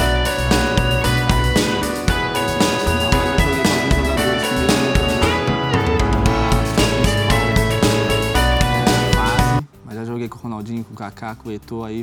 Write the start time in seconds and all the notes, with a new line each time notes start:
0.00 B1 B2 F#3 B3 D4 F#4 B4 D5
0.25 B3 D4 F#4 B4 C#5, closed hi-hat
0.38 B1, closed hi-hat
0.51 B3 D4 F#4 B4, snare
0.77 B1 B3 D4 F#4 B4, kick, closed hi-hat
0.91 closed hi-hat
1.03 B1 B3 D4 F#4 B4, closed hi-hat
1.17 closed hi-hat
1.30 B1 B3 D4 F#4 B4, kick, closed hi-hat
1.44 closed hi-hat
1.56 C#2 B3 D4 F#4 B4, snare
1.81 D2 B3 D4 F#4 D5, closed hi-hat
1.95 closed hi-hat
2.08 E2 B2 B3 E4 G#4 B4, kick, closed hi-hat
2.34 B3 E4 G#4 B4 C#5, closed hi-hat
2.47 E2, closed hi-hat
2.60 B3 E4 G#4 B4, snare
2.86 E2 B3 E4 G#4 B4, closed hi-hat
3.00 closed hi-hat
3.12 E2 B3 E4 G#4 B4 C#5, kick, closed hi-hat
3.26 closed hi-hat
3.38 E2 B3 E4 G#4 B4 E5, kick, closed hi-hat
3.52 closed hi-hat
3.65 F#2 B3 E4 G#4 D5, snare
3.77 closed hi-hat
3.91 C#2 B3 E4 G#4 D5, kick, closed hi-hat
4.04 closed hi-hat
4.16 D2 A2 A3 D4 F#4 A4 D5, closed hi-hat
4.43 A3 D4 F#4 B4 C#5, closed hi-hat
4.56 D2, closed hi-hat
4.69 A3 D4 F#4 G#4, snare
4.95 D2 A3 D4 F#4 A4, kick, closed hi-hat
5.08 snare, closed hi-hat
5.21 E2 B2 B3 C#4 E4 G#4 B4, snare
5.47 E2 B3 C#4 E4 G#4, high tom
5.74 F#2 B3 C#4 E4 G#4 A4, mid tom
5.87 mid tom
5.99 G#1 B3 C#4 E4 G#4, floor tom
6.13 floor tom
6.26 A1 A2 E3 A3 C#4 E4 A4, kick, crash
6.52 A1 A3 C#4 E4 A4, kick, closed hi-hat
6.65 closed hi-hat
6.78 A1 A3 C#4 E4 A4 C#5, snare
7.04 G#1 A3 C#4 E4 G#4 D5, kick, closed hi-hat
7.17 closed hi-hat
7.30 A1 A3 C#4 E4 A4 E5, kick, closed hi-hat
7.56 A1 A3 C#4 E4 A4, kick, closed hi-hat
7.70 C#5, closed hi-hat
7.82 A1 A3 C#4 E4 G#4, snare
8.08 A1 A3 C#4 E4 A4 C#5, closed hi-hat
8.22 closed hi-hat
8.34 B1 B2 F#3 B3 D4 F#4 B4 D5, closed hi-hat
8.60 B1 B3 D4 F#4 B4 D5, kick, closed hi-hat
8.74 closed hi-hat
8.86 B1 B3 D4 F#4 B4, snare
9.00 closed hi-hat
9.13 A1 B3 D4 F#4 B4, kick, closed hi-hat
9.26 snare, closed hi-hat
9.38 B1 B3 D4 F#4 B4, kick, closed hi-hat